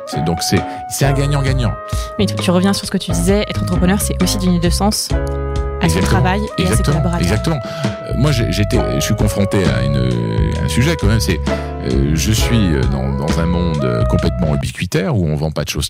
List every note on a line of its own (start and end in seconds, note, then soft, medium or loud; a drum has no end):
0.00 0.98 B2 medium
0.00 0.99 D#3 medium
0.00 0.98 B3 medium
0.00 1.00 A4 medium
0.00 1.04 C#5 medium
0.06 0.11 D#5 medium
0.06 closed hi-hat medium
0.12 0.24 C#4 medium
0.12 0.24 F#4 medium
0.12 0.24 A4 medium
0.12 0.24 D#5 medium
0.12 0.98 F#5 loud
0.37 cross-stick soft
0.57 0.72 C#4 medium
0.57 0.72 F#4 medium
0.57 0.73 A4 medium
0.57 0.73 D#5 medium
0.57 cross-stick medium
0.57 closed hi-hat medium
1.00 1.42 G#1 medium
1.00 4.61 G#3 medium
1.00 4.62 D#4 medium
1.00 closed hi-hat medium
1.04 4.63 F#4 medium
1.04 4.63 A4 soft
1.04 4.64 C5 medium
1.04 1.45 D#5 medium
1.47 1.70 G#1 loud
1.47 2.21 D#5 medium
1.47 kick loud
1.47 closed hi-hat medium
1.93 muted fingered electric bass stroke soft
1.93 kick medium
1.93 closed hi-hat medium
2.19 2.75 G#2 medium
2.19 2.41 C#5 medium
2.37 2.80 C5 medium
2.37 cross-stick loud
2.37 closed hi-hat medium
2.83 muted fingered electric bass stroke soft
2.83 closed hi-hat medium
3.09 3.27 G#1 medium
3.09 3.20 C4 soft
3.09 3.19 F#4 medium
3.09 3.19 A4 medium
3.09 3.19 D#5 medium
3.09 3.31 E5 medium
3.09 kick medium
3.28 4.02 D#5 medium
3.28 kick medium
3.28 closed hi-hat medium
3.55 3.73 G#2 medium
3.55 cross-stick soft
3.72 3.87 C4 medium
3.72 kick loud
3.72 closed hi-hat medium
3.76 3.97 D#2 medium
3.76 3.87 F#4 medium
3.76 3.87 A4 medium
3.76 3.88 D#5 medium
4.01 4.18 C2 medium
4.01 4.14 C#5 medium
4.01 cross-stick soft
4.17 4.23 C#5 medium
4.17 cross-stick medium
4.17 closed hi-hat medium
4.21 4.60 G#1 medium
4.21 4.36 C4 medium
4.21 4.36 F#4 medium
4.21 4.36 A4 medium
4.21 4.92 C5 medium
4.21 4.36 D#5 medium
4.47 cross-stick soft
4.64 4.88 C2 medium
4.64 kick medium
4.64 closed hi-hat medium
4.92 cross-stick soft
5.10 5.89 C#2 loud
5.10 8.70 C#3 medium
5.10 8.71 C#4 medium
5.10 8.71 E4 medium
5.10 5.85 G#4 loud
5.10 8.72 B4 medium
5.10 kick loud
5.10 closed hi-hat medium
5.15 8.73 C#5 medium
5.56 kick medium
5.56 closed hi-hat medium
5.84 6.52 B4 loud
6.01 6.41 C#2 loud
6.01 snare loud
6.01 clap medium
6.01 closed hi-hat medium
6.47 6.97 D#5 loud
6.47 closed hi-hat medium
6.74 7.51 B1 medium
6.74 kick loud
6.92 8.79 E5 loud
6.92 closed hi-hat medium
7.18 snare soft
7.36 closed hi-hat medium
7.65 snare soft
7.84 snare loud
7.84 clap medium
7.84 closed hi-hat medium
8.11 8.27 B1 medium
8.27 8.76 G1 medium
8.27 closed hi-hat medium
8.74 9.52 G#1 loud
8.74 11.43 G#3 medium
8.74 11.44 G#4 medium
8.74 8.83 C5 soft
8.74 9.16 D#5 loud
8.74 kick loud
8.74 closed hi-hat medium
8.78 11.45 D#5 medium
8.78 11.46 F#5 medium
8.83 11.48 C#5 medium
9.16 9.24 D#5 medium
9.16 closed hi-hat medium
9.20 9.67 C#5 medium
9.20 kick medium
9.65 10.05 G#1 loud
9.65 10.15 C#5 loud
9.65 snare loud
9.65 clap medium
9.65 closed hi-hat medium
10.11 11.94 B4 medium
10.11 closed hi-hat medium
10.38 10.93 D#2 medium
10.38 kick medium
10.55 closed hi-hat medium
10.82 snare soft
10.99 kick loud
10.99 closed hi-hat medium
11.03 11.50 C#2 loud
11.28 snare soft
11.46 11.87 D2 loud
11.46 12.39 D3 medium
11.46 12.39 D4 medium
11.46 11.56 E4 medium
11.46 snare loud
11.46 clap medium
11.46 closed hi-hat medium
11.50 12.40 C4 medium
11.50 12.40 E5 medium
11.56 12.43 F4 medium
11.90 12.32 C2 loud
11.90 kick medium
11.90 closed hi-hat medium
12.36 13.16 C#2 loud
12.36 14.61 C#3 medium
12.36 14.61 C#4 medium
12.36 14.61 E4 medium
12.36 kick loud
12.36 closed hi-hat medium
12.41 12.75 G#4 medium
12.41 14.61 B4 medium
12.41 12.48 C#5 medium
12.50 14.61 C#5 medium
12.74 12.83 A4 medium
12.82 12.93 G#4 medium
12.82 kick medium
12.82 closed hi-hat medium
12.91 13.02 F#4 medium
13.01 13.13 G#4 medium
13.12 13.81 B4 loud
13.28 13.69 C#2 medium
13.28 snare loud
13.28 clap medium
13.28 closed hi-hat medium
13.74 closed hi-hat medium
13.79 14.25 D#5 loud
14.01 14.61 B1 medium
14.01 kick loud
14.19 closed hi-hat medium
14.23 14.61 E5 loud
14.45 snare soft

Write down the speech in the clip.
C'est donc c'est c'est un gagnant-gagnant. Mais tu, tu, reviens sur ce que tu disais, être entrepreneur, c'est aussi donner de sens à exactement, son travail et à ses collaborateurs. Exactement. Euh, moi, j'étais, je suis confronté à une un sujet quand même. C'est, euh, je suis dans dans un monde complètement ubiquitaire où on vend pas de choses